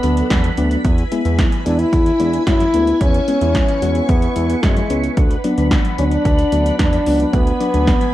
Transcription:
0.00 0.22 D2 loud
0.00 0.23 F#3 medium
0.00 0.54 B3 medium
0.00 0.23 B3 medium
0.00 0.81 D4 medium
0.00 0.23 D4 medium
0.00 0.81 A4 medium
0.00 0.81 F#5 medium
0.00 2.97 B5 medium
0.00 closed hi-hat medium
0.17 closed hi-hat medium
0.30 0.50 E2 loud
0.30 kick loud
0.30 snare loud
0.30 closed hi-hat medium
0.44 closed hi-hat medium
0.57 0.77 D2 medium
0.57 0.77 F#3 medium
0.57 0.77 B3 medium
0.57 0.77 D4 loud
0.57 closed hi-hat medium
0.71 closed hi-hat soft
0.85 1.04 E2 loud
0.85 5.13 E4 medium
0.85 8.14 B4 medium
0.85 5.13 G#5 medium
0.85 kick loud
0.85 closed hi-hat medium
0.98 closed hi-hat medium
1.12 1.21 G#3 medium
1.12 1.21 B3 medium
1.12 1.21 E4 medium
1.12 closed hi-hat medium
1.25 1.44 E2 loud
1.25 1.45 G#3 medium
1.25 1.45 B3 medium
1.25 1.45 E4 medium
1.25 closed hi-hat medium
1.39 kick loud
1.39 snare loud
1.39 closed hi-hat medium
1.52 closed hi-hat medium
1.66 1.85 E2 loud
1.66 1.85 G#3 medium
1.66 1.85 B3 medium
1.66 1.81 D4 loud
1.66 1.85 E4 medium
1.66 closed hi-hat medium
1.79 2.46 E4 loud
1.79 closed hi-hat soft
1.93 2.12 E2 loud
1.93 kick loud
1.93 closed hi-hat medium
2.06 closed hi-hat medium
2.20 2.39 E2 loud
2.20 2.39 G#3 medium
2.20 2.39 B3 medium
2.20 2.39 D4 medium
2.20 closed hi-hat medium
2.33 closed hi-hat medium
2.47 2.66 F#2 loud
2.47 3.02 E4 loud
2.47 kick loud
2.47 snare loud
2.47 closed hi-hat medium
2.60 closed hi-hat medium
2.74 2.93 D2 loud
2.74 2.93 G#3 medium
2.74 2.93 B3 medium
2.74 2.93 E4 medium
2.74 closed hi-hat medium
2.87 closed hi-hat soft
3.01 3.20 E2 loud
3.01 4.11 C#4 loud
3.01 5.15 C#6 medium
3.01 kick loud
3.01 closed hi-hat medium
3.14 closed hi-hat medium
3.28 3.38 G#3 medium
3.28 3.38 B3 medium
3.28 3.38 C#4 medium
3.28 closed hi-hat medium
3.41 3.60 E2 loud
3.41 3.61 G#3 medium
3.41 3.61 B3 medium
3.41 3.61 E4 medium
3.41 closed hi-hat medium
3.55 kick loud
3.55 snare loud
3.55 closed hi-hat medium
3.68 closed hi-hat medium
3.82 4.01 E2 medium
3.82 4.01 G#3 medium
3.82 4.01 B3 medium
3.82 4.01 F#4 medium
3.82 closed hi-hat medium
3.95 closed hi-hat soft
4.09 4.28 E2 loud
4.09 4.49 B3 loud
4.09 kick loud
4.09 closed hi-hat medium
4.22 closed hi-hat medium
4.36 4.55 E2 loud
4.36 4.55 G#3 medium
4.36 4.55 B3 medium
4.36 4.55 E4 medium
4.36 closed hi-hat medium
4.49 4.65 B3 medium
4.49 closed hi-hat medium
4.63 4.82 F#2 loud
4.63 5.04 G#3 medium
4.63 kick loud
4.63 snare loud
4.63 closed hi-hat medium
4.77 closed hi-hat medium
4.90 5.09 C#2 medium
4.90 5.10 G#3 medium
4.90 5.10 B3 medium
4.90 5.10 C#4 medium
4.90 closed hi-hat medium
5.04 closed hi-hat soft
5.17 5.36 D2 loud
5.17 8.14 D4 medium
5.17 7.31 F#5 medium
5.17 8.14 B5 medium
5.17 kick loud
5.17 closed hi-hat medium
5.31 closed hi-hat medium
5.44 5.54 F#3 medium
5.44 5.54 B3 medium
5.44 5.54 D4 loud
5.44 closed hi-hat medium
5.58 5.77 D2 loud
5.58 5.77 F#3 medium
5.58 5.77 B3 medium
5.58 5.77 D4 medium
5.58 closed hi-hat medium
5.71 kick loud
5.71 snare loud
5.71 closed hi-hat medium
5.85 closed hi-hat medium
5.98 6.17 D2 loud
5.98 6.18 F#3 medium
5.98 6.18 B3 medium
5.98 6.04 C#4 medium
5.98 6.18 D4 medium
5.98 closed hi-hat medium
6.11 6.75 D4 medium
6.11 closed hi-hat soft
6.25 6.44 D2 loud
6.25 kick loud
6.25 closed hi-hat medium
6.39 closed hi-hat medium
6.52 6.71 D2 loud
6.52 6.72 F#3 medium
6.52 6.72 B3 medium
6.52 6.72 D4 medium
6.52 closed hi-hat medium
6.66 closed hi-hat medium
6.79 6.98 E2 loud
6.79 7.35 D4 medium
6.79 kick loud
6.79 snare loud
6.79 closed hi-hat medium
6.93 closed hi-hat medium
7.06 7.25 C#2 medium
7.06 7.26 F#3 medium
7.06 7.26 B3 medium
7.06 7.26 D4 medium
7.06 open hi-hat medium
7.20 closed hi-hat soft
7.33 7.52 D2 loud
7.33 8.14 B3 loud
7.33 8.14 G#5 medium
7.33 kick loud
7.33 closed hi-hat medium
7.47 closed hi-hat medium
7.60 7.70 F#3 medium
7.60 7.70 B3 medium
7.60 7.70 D4 medium
7.60 closed hi-hat medium
7.74 7.93 D2 loud
7.74 7.93 F#3 medium
7.74 7.93 B3 medium
7.74 7.93 D4 medium
7.74 closed hi-hat medium
7.87 kick loud
7.87 snare loud
7.87 closed hi-hat medium
8.01 closed hi-hat medium

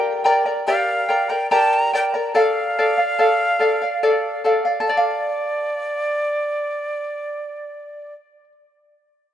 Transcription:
0.00 0.24 G4 medium
0.00 0.24 A#4 loud
0.00 0.24 D5 medium
0.00 0.23 G5 loud
0.00 0.24 A#5 medium
0.24 0.45 A#4 medium
0.24 0.45 D5 medium
0.24 0.45 G5 medium
0.24 0.44 A#5 medium
0.46 0.66 A#4 soft
0.46 0.66 D5 medium
0.46 0.66 A#5 medium
0.67 1.09 G4 medium
0.67 1.08 A#4 medium
0.67 1.09 D5 medium
0.67 1.31 F5 loud
0.67 1.07 G5 medium
0.67 1.09 A#5 medium
1.09 1.30 A#4 medium
1.09 1.30 D5 medium
1.09 1.29 G5 medium
1.09 1.29 A#5 medium
1.30 1.50 A#4 soft
1.30 1.50 D5 medium
1.30 1.50 G5 medium
1.30 1.50 A#5 medium
1.51 1.93 G4 medium
1.51 1.93 A#4 medium
1.51 1.93 D5 medium
1.51 1.92 G5 medium
1.51 1.75 A5 loud
1.51 1.93 A#5 loud
1.73 1.93 A#5 loud
1.93 2.14 A#4 medium
1.93 2.13 D5 medium
1.93 2.14 G5 medium
1.93 2.04 G5 loud
1.93 2.13 A#5 medium
2.14 2.34 A#4 soft
2.14 2.34 D5 soft
2.14 2.34 A#5 medium
2.34 2.76 A4 medium
2.34 2.76 D5 medium
2.34 2.77 F5 loud
2.34 4.42 F5 loud
2.79 2.98 A4 medium
2.79 2.98 D5 medium
2.79 2.96 F5 medium
2.98 3.18 D5 medium
2.98 3.18 F5 medium
3.19 3.58 A4 medium
3.19 3.59 D5 medium
3.19 3.60 F5 medium
3.59 3.81 A4 medium
3.59 3.81 D5 medium
3.59 3.80 F5 medium
3.82 4.02 D5 medium
3.82 4.02 F5 medium
4.03 4.43 A4 medium
4.03 4.44 D5 medium
4.03 4.45 F5 medium
4.44 4.65 A4 medium
4.44 4.65 D5 medium
4.44 4.64 F5 medium
4.65 4.87 D5 soft
4.65 4.86 F5 medium
4.80 8.34 A4 medium
4.86 8.15 D5 medium
4.86 8.44 D5 medium
4.97 8.52 F5 medium

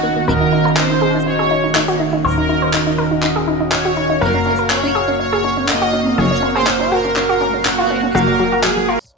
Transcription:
0.00 0.26 D#1 medium
0.00 0.25 D#3 medium
0.00 0.10 A#3 medium
0.00 0.25 C#4 medium
0.00 0.24 F#4 medium
0.00 0.25 F#4 medium
0.00 0.25 D#5 medium
0.16 0.22 A#3 medium
0.28 2.22 D#1 medium
0.28 4.18 D#3 medium
0.28 4.18 C#4 medium
0.28 4.19 F#4 medium
0.28 0.34 A#4 loud
0.28 0.79 A#4 loud
0.28 4.19 D#5 medium
0.41 0.47 D#4 medium
0.52 0.59 D#4 medium
0.65 0.71 A#4 medium
0.77 0.84 D#4 medium
0.77 1.28 C5 loud
0.77 clap loud
0.90 0.96 D#4 medium
1.02 1.08 G#4 medium
1.14 1.20 D#4 medium
1.26 1.33 D#4 medium
1.26 1.96 C#5 loud
1.39 1.45 G#4 medium
1.51 1.57 D#4 medium
1.64 1.70 D#4 medium
1.75 1.82 D#4 medium
1.75 clap loud
1.88 1.94 F#4 medium
2.00 2.06 D#4 medium
2.13 2.19 D#4 medium
2.25 4.19 D#1 medium
2.25 2.94 A#4 loud
2.25 2.31 C5 loud
2.37 2.43 D#4 medium
2.49 2.56 D#4 medium
2.62 2.68 C5 medium
2.73 2.80 D#4 medium
2.73 clap loud
2.87 2.93 D#4 medium
2.98 3.05 A#4 medium
3.11 3.17 D#4 medium
3.23 3.29 D#4 medium
3.23 clap medium
3.36 3.42 G#4 medium
3.48 3.54 D#4 medium
3.60 3.66 D#4 medium
3.72 3.79 D#4 medium
3.72 4.23 C#5 loud
3.72 clap loud
3.85 3.91 F#4 medium
3.97 4.03 D#4 medium
4.10 4.16 D#4 medium
4.21 6.16 F#1 medium
4.21 8.12 A#3 medium
4.21 8.12 F#4 medium
4.21 4.28 A#4 loud
4.21 4.67 A#4 loud
4.21 8.12 F5 medium
4.34 4.40 C#4 medium
4.46 4.52 C#4 medium
4.59 4.65 A#4 medium
4.70 4.77 C#4 medium
4.70 5.19 C#5 loud
4.70 clap loud
4.83 4.89 C#4 medium
4.95 5.02 G#4 medium
5.08 5.14 C#4 medium
5.20 5.26 C#4 medium
5.20 5.65 C#5 loud
5.33 5.38 G#4 medium
5.44 5.51 C#4 medium
5.57 5.63 C#4 medium
5.68 5.75 C#4 medium
5.68 6.20 D#5 loud
5.68 clap loud
5.82 5.88 F#4 medium
5.93 6.00 C#4 medium
6.06 6.12 C#4 medium
6.18 8.12 F#1 medium
6.18 6.25 G#4 loud
6.18 6.57 C#5 loud
6.31 6.37 C#4 medium
6.43 6.49 C#4 medium
6.55 6.61 G#4 medium
6.55 6.93 C5 loud
6.67 6.74 C#4 medium
6.67 clap loud
6.80 6.86 C#4 medium
6.92 6.98 F#4 medium
6.92 7.15 A#4 loud
7.05 7.11 C#4 medium
7.16 7.23 C#4 medium
7.16 7.67 A#4 loud
7.16 clap medium
7.29 7.35 F#4 medium
7.41 7.47 C#4 medium
7.54 7.60 C#4 medium
7.65 7.72 C#4 medium
7.65 8.16 F#4 medium
7.65 clap loud
7.78 7.84 F4 medium
7.90 7.97 C#4 medium
8.03 8.09 C#4 medium
8.15 8.99 F#1 medium
8.15 8.99 A#3 medium
8.15 8.21 F#4 loud
8.15 8.99 F#4 medium
8.15 8.61 A#4 loud
8.15 8.99 F5 medium
8.28 8.34 F#3 medium
8.39 8.46 F#3 medium
8.52 8.58 F#4 medium
8.64 8.70 F#3 medium
8.64 8.87 G#4 medium
8.64 clap loud
8.77 8.83 F#3 medium
8.88 8.95 F4 medium
8.88 8.99 A#4 loud

